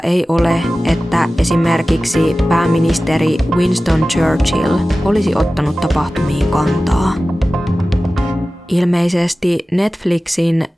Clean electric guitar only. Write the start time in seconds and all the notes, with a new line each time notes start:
0.38 muted clean electric guitar stroke
0.51 G#3 C#4 F4 C5
0.63 G#3 C#4 F4 C5
0.76 muted clean electric guitar stroke
0.89 muted clean electric guitar stroke
1.01 muted clean electric guitar stroke
1.25 muted clean electric guitar stroke
1.38 muted clean electric guitar stroke
1.51 G#3 C#4 F4 C5
1.63 G#3 C#4 F4 C5
1.76 muted clean electric guitar stroke
1.89 muted clean electric guitar stroke
2.01 muted clean electric guitar stroke
2.14 G#3 C#4 F4 C5
2.26 muted clean electric guitar stroke
2.39 muted clean electric guitar stroke
2.51 G#3 C#4 F4 C5
2.63 G#3 C#4 F4 C5
2.76 muted clean electric guitar stroke
2.89 muted clean electric guitar stroke
3.02 muted clean electric guitar stroke
3.27 muted clean electric guitar stroke
3.40 muted clean electric guitar stroke
3.52 G#3 C#4 F4 C5
3.65 muted clean electric guitar stroke
3.78 muted clean electric guitar stroke
3.89 muted clean electric guitar stroke
4.02 G#3 C#4 F4 C5
4.14 muted clean electric guitar stroke
4.27 muted clean electric guitar stroke
4.40 muted clean electric guitar stroke
4.53 G#3 D#4 F4 C5
4.64 G#3 D#4 F4 C5
4.77 muted clean electric guitar stroke
4.90 muted clean electric guitar stroke
5.02 muted clean electric guitar stroke
5.27 muted clean electric guitar stroke
5.39 G#3 D#4 F4 C5
5.52 muted clean electric guitar stroke
5.65 muted clean electric guitar stroke
5.77 G#3 D#4 F4 C5
5.91 muted clean electric guitar stroke
6.03 muted clean electric guitar stroke
6.15 G#3 D#4 F4 C5
6.29 muted clean electric guitar stroke
6.41 muted clean electric guitar stroke
6.53 G#3 D#4 F4 C5
6.66 G#3 D#4 F4 C5
6.79 muted clean electric guitar stroke
6.91 muted clean electric guitar stroke
7.04 muted clean electric guitar stroke
7.29 muted clean electric guitar stroke
7.41 muted clean electric guitar stroke
7.54 G#3 D#4 F4 C5
7.66 muted clean electric guitar stroke
7.79 muted clean electric guitar stroke
7.92 muted clean electric guitar stroke
8.04 muted clean electric guitar stroke
8.16 G#3 C#4 F4 C5